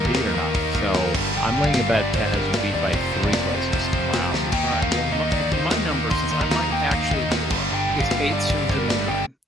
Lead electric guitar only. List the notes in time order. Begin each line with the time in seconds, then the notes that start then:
0.07 G4
0.17 A#4
0.35 A#4
1.37 G5
1.66 F5
1.96 D5
2.15 C5
2.36 A#4
2.57 D5
2.74 D5
2.95 C5
3.25 D5
3.34 D5
3.55 C5
4.53 G5
4.82 F5
5.13 D#5
5.33 D5
5.53 C5
6.10 C6
6.42 A#5
6.72 G5
6.93 F5
7.13 D#5
7.74 G5
8.00 F5
8.33 D5
8.70 C5
8.78 A#4
8.89 D5
9.08 G5